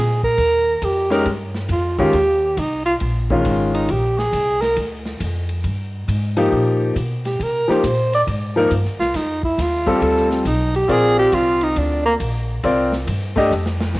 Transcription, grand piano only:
1.10 1.24 G#3 medium
1.10 1.25 C#4 medium
1.10 1.25 G4 medium
1.10 1.25 A#4 medium
1.98 2.12 D#3 medium
1.98 2.12 G#3 medium
1.98 2.13 C#4 medium
1.98 2.13 F4 medium
3.30 3.86 D#3 medium
3.30 3.86 G#3 medium
3.30 3.87 C#4 medium
3.30 3.87 F4 medium
6.37 6.93 F3 medium
6.37 6.93 A#3 medium
6.37 6.93 D#4 medium
6.37 6.93 G4 medium
7.68 7.82 F3 medium
7.68 7.82 A#3 medium
7.68 7.82 D#4 medium
7.68 7.83 G4 medium
8.56 8.69 F3 medium
8.56 8.70 A#3 medium
8.56 8.70 D#4 medium
8.56 8.70 A#4 medium
9.86 10.42 G3 medium
9.86 10.43 C4 medium
9.86 10.43 F4 medium
9.86 10.43 A4 medium
10.88 12.11 C4 medium
10.88 12.11 F4 medium
10.88 12.12 A#4 medium
10.88 12.12 D5 medium
12.64 12.90 C4 medium
12.64 12.90 F4 medium
12.64 12.90 A#4 medium
12.64 12.91 D5 medium
13.36 13.50 A3 medium
13.36 13.50 D4 medium
13.36 13.50 G4 medium
13.36 13.51 D#5 medium

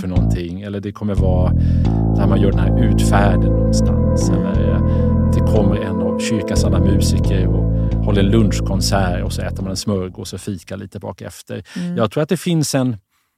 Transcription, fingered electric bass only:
0.16 0.32 A1 medium
1.17 1.82 E1 medium
1.85 2.49 A1 medium
2.52 3.84 A1 medium
3.87 4.17 E1 medium
4.21 4.37 A1 medium
4.54 5.52 E1 medium
5.55 5.72 A1 medium
6.57 7.21 E1 medium
7.24 7.88 A1 medium
7.91 9.23 A1 medium
9.26 9.56 E1 medium
9.60 9.76 A1 medium
9.94 10.58 A1 loud
10.61 10.77 G1 medium
10.79 10.93 C2 medium

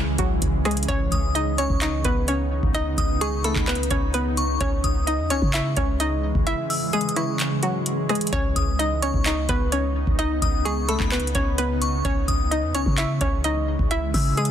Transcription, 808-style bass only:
0.00 0.17 C#2 loud
0.19 0.41 C#2 loud
0.42 0.87 C#2 loud
0.89 1.11 C#2 loud
1.12 1.68 C#2 loud
1.70 2.03 C#2 loud
2.05 2.61 C#2 loud
2.63 2.97 C#2 loud
2.98 3.54 C#2 loud
3.56 3.89 C#2 loud
3.91 4.58 C#2 loud
4.61 4.83 C#2 loud
4.84 5.20 C#2 loud
5.19 5.32 E2 loud
5.30 5.41 C#2 loud
5.42 5.75 C#3 loud
5.77 6.33 C#2 loud
6.35 6.46 C#2 loud
8.33 8.55 C#2 loud
8.56 9.12 C#2 loud
9.14 9.48 C#2 loud
9.49 10.05 C#2 loud
10.07 10.41 C#2 loud
10.42 10.98 C#2 loud
11.00 11.34 C#2 loud
11.35 12.02 C#2 loud
12.05 12.27 C#2 loud
12.28 12.64 C#2 loud
12.63 12.76 E2 loud
12.75 12.86 C#2 loud
12.86 13.20 C#3 loud
13.21 13.77 C#2 loud
13.79 14.13 C#2 loud
14.14 14.50 C#3 loud

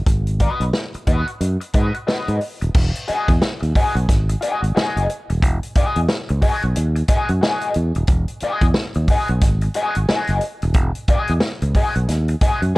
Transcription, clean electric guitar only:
0.40 0.63 F#4 loud
0.40 0.63 B4 medium
0.40 0.64 D#5 medium
0.95 muted clean electric guitar stroke soft
1.07 1.30 F#4 medium
1.07 1.26 B4 medium
1.07 1.26 D#5 medium
1.27 muted clean electric guitar stroke soft
1.41 muted clean electric guitar stroke soft
1.61 muted clean electric guitar stroke soft
1.74 1.97 F#4 medium
1.74 1.94 B4 medium
1.74 1.93 D#5 medium
1.95 muted clean electric guitar stroke medium
2.07 2.39 F#4 medium
2.07 2.39 B4 medium
2.07 2.39 D#5 medium
2.41 muted clean electric guitar stroke soft
2.61 muted clean electric guitar stroke soft
3.08 3.31 F#4 medium
3.08 3.31 G#4 medium
3.08 3.31 D#5 loud
3.61 muted clean electric guitar stroke soft
3.75 3.98 F#4 medium
3.75 3.95 G#4 loud
3.75 3.95 D#5 medium
3.96 muted clean electric guitar stroke soft
4.08 muted clean electric guitar stroke soft
4.29 muted clean electric guitar stroke soft
4.41 4.64 F#4 medium
4.41 4.61 G#4 medium
4.41 4.61 D#5 medium
4.62 muted clean electric guitar stroke soft
4.75 5.06 F#4 medium
4.75 5.07 G#4 medium
4.75 5.07 D#5 medium
5.09 muted clean electric guitar stroke soft
5.30 muted clean electric guitar stroke soft
5.76 5.99 F#4 medium
5.76 5.99 G#4 medium
5.76 5.99 D#5 medium
6.29 muted clean electric guitar stroke soft
6.42 6.65 F#4 loud
6.42 6.63 G#4 loud
6.42 6.62 D#5 medium
6.63 muted clean electric guitar stroke medium
6.76 muted clean electric guitar stroke medium
6.96 muted clean electric guitar stroke medium
7.09 7.32 F#4 medium
7.09 7.30 G#4 loud
7.09 7.29 D#5 loud
7.30 muted clean electric guitar stroke soft
7.41 7.73 F#4 medium
7.41 7.74 G#4 medium
7.41 7.74 D#5 medium
7.96 muted clean electric guitar stroke soft
8.43 8.65 F#4 medium
8.43 8.66 G#4 loud
8.43 8.66 D#5 loud
8.96 muted clean electric guitar stroke soft
9.10 9.32 F#4 medium
9.10 9.29 G#4 medium
9.10 9.28 D#5 medium
9.29 muted clean electric guitar stroke soft
9.43 muted clean electric guitar stroke medium
9.62 muted clean electric guitar stroke soft
9.75 9.98 F#4 medium
9.75 9.96 G#4 loud
9.75 9.95 D#5 loud
9.96 muted clean electric guitar stroke soft
10.09 10.40 F#4 medium
10.09 10.41 G#4 medium
10.09 10.41 D#5 medium
10.43 muted clean electric guitar stroke soft
10.63 muted clean electric guitar stroke soft
11.09 11.32 F#4 medium
11.09 11.32 G#4 medium
11.09 11.32 D#5 medium
11.62 muted clean electric guitar stroke soft
11.76 11.98 F#4 medium
11.76 11.95 G#4 medium
11.76 11.94 D#5 medium
11.95 muted clean electric guitar stroke soft
12.08 muted clean electric guitar stroke soft
12.29 muted clean electric guitar stroke soft
12.41 12.64 F#4 medium
12.41 12.61 G#4 loud
12.41 12.61 D#5 medium
12.62 muted clean electric guitar stroke soft

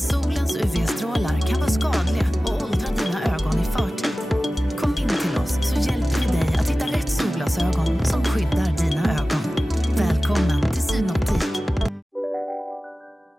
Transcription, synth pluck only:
0.23 0.36 D4 medium
0.49 0.62 F#4 medium
0.76 0.81 A3 loud
1.15 1.28 D4 medium
1.41 1.54 F#4 medium
1.68 1.73 A3 loud
2.07 2.20 D4 medium
2.33 2.46 F#4 medium
2.60 2.65 A3 loud
2.99 3.12 D4 medium
3.26 3.38 G4 medium
3.52 3.57 A3 loud
3.78 3.87 A4 medium
3.91 3.97 A3 medium
4.18 4.23 A4 medium
4.31 4.39 A4 loud
4.44 4.57 D4 medium
4.83 4.96 D4 medium
5.10 5.15 E4 medium
5.36 5.41 B3 loud
5.76 5.88 D4 medium
6.02 6.07 E4 medium
6.28 6.33 B3 loud
6.68 6.80 D4 medium
6.94 6.99 E4 medium
7.20 7.26 B3 loud
7.60 7.72 D4 medium
7.86 7.91 E4 medium
8.13 8.18 B3 loud
8.52 8.64 D4 medium
8.78 8.83 E4 medium
9.05 9.10 A3 loud
9.44 9.57 D4 medium
9.71 9.76 E4 medium
9.97 10.02 A3 loud
10.36 10.49 D4 medium
10.63 10.68 E4 medium
10.89 10.94 A3 loud
11.28 11.41 D4 medium
11.55 11.60 F#4 medium
11.81 11.86 A3 loud

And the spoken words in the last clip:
solens UV-strålar kan vara skadliga och åldra dina ögon i förtid? Kom in till oss så hjälper vi dig att hitta rätt solglasögon som skyddar dina ögon. Välkommen till Synoptik.